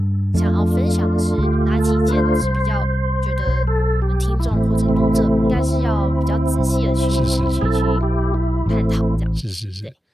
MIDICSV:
0, 0, Header, 1, 3, 480
1, 0, Start_track
1, 0, Key_signature, 0, "minor"
1, 0, Tempo, 693642
1, 245, Time_signature, 12, 3, 24, 8
1, 6523, End_track
2, 0, Start_track
2, 0, Title_t, "Tonewheel organ"
2, 0, Program_c, 0, 16
2, 238, Note_on_c, 0, 57, 47
2, 244, Note_on_c, 0, 62, 43
2, 254, Note_on_c, 0, 65, 49
2, 725, Note_off_c, 0, 62, 0
2, 733, Note_on_c, 0, 62, 67
2, 962, Note_off_c, 0, 62, 0
2, 986, Note_on_c, 0, 67, 72
2, 1209, Note_off_c, 0, 67, 0
2, 1237, Note_on_c, 0, 69, 71
2, 1439, Note_on_c, 0, 71, 53
2, 1444, Note_off_c, 0, 65, 0
2, 1445, Note_off_c, 0, 57, 0
2, 1451, Note_on_c, 0, 62, 36
2, 1453, Note_on_c, 0, 57, 42
2, 1453, Note_on_c, 0, 65, 49
2, 1455, Note_off_c, 0, 69, 0
2, 1463, Note_off_c, 0, 71, 0
2, 1469, Note_on_c, 0, 72, 75
2, 1665, Note_off_c, 0, 62, 0
2, 1666, Note_off_c, 0, 57, 0
2, 1666, Note_off_c, 0, 65, 0
2, 2510, Note_off_c, 0, 72, 0
2, 2542, Note_on_c, 0, 69, 73
2, 2767, Note_off_c, 0, 69, 0
2, 2782, Note_on_c, 0, 67, 76
2, 3007, Note_off_c, 0, 67, 0
2, 3042, Note_on_c, 0, 64, 80
2, 3134, Note_off_c, 0, 64, 0
2, 3137, Note_on_c, 0, 57, 50
2, 3138, Note_on_c, 0, 60, 44
2, 3142, Note_on_c, 0, 64, 53
2, 3372, Note_off_c, 0, 57, 0
2, 3381, Note_on_c, 0, 48, 78
2, 3381, Note_on_c, 0, 57, 88
2, 3826, Note_off_c, 0, 48, 0
2, 3839, Note_off_c, 0, 57, 0
2, 5269, Note_on_c, 0, 68, 56
2, 5278, Note_off_c, 0, 60, 0
2, 5286, Note_on_c, 0, 60, 75
2, 5296, Note_off_c, 0, 68, 0
2, 5296, Note_on_c, 0, 69, 86
2, 5509, Note_off_c, 0, 60, 0
2, 5524, Note_off_c, 0, 69, 0
2, 5533, Note_off_c, 0, 64, 0
2, 5541, Note_on_c, 0, 64, 68
2, 5554, Note_on_c, 0, 67, 72
2, 5758, Note_off_c, 0, 64, 0
2, 5773, Note_off_c, 0, 67, 0
2, 5774, Note_on_c, 0, 64, 72
2, 6003, Note_off_c, 0, 64, 0
2, 6014, Note_on_c, 0, 60, 44
2, 6016, Note_on_c, 0, 57, 49
2, 6022, Note_on_c, 0, 64, 53
2, 6329, Note_off_c, 0, 60, 0
2, 6330, Note_off_c, 0, 57, 0
2, 6333, Note_off_c, 0, 64, 0
2, 6523, End_track
3, 0, Start_track
3, 0, Title_t, "Fingered electric bass"
3, 0, Program_c, 1, 33
3, 0, Note_on_c, 1, 43, 75
3, 221, Note_off_c, 1, 43, 0
3, 235, Note_on_c, 1, 41, 70
3, 938, Note_off_c, 1, 41, 0
3, 955, Note_on_c, 1, 38, 73
3, 1659, Note_off_c, 1, 38, 0
3, 1676, Note_on_c, 1, 36, 71
3, 2380, Note_off_c, 1, 36, 0
3, 2401, Note_on_c, 1, 35, 81
3, 3102, Note_off_c, 1, 35, 0
3, 3122, Note_on_c, 1, 33, 75
3, 3822, Note_off_c, 1, 33, 0
3, 3843, Note_on_c, 1, 38, 80
3, 4543, Note_off_c, 1, 38, 0
3, 4559, Note_on_c, 1, 36, 73
3, 5261, Note_off_c, 1, 36, 0
3, 5276, Note_on_c, 1, 35, 77
3, 5979, Note_off_c, 1, 35, 0
3, 5993, Note_on_c, 1, 33, 75
3, 6523, Note_off_c, 1, 33, 0
3, 6523, End_track
0, 0, End_of_file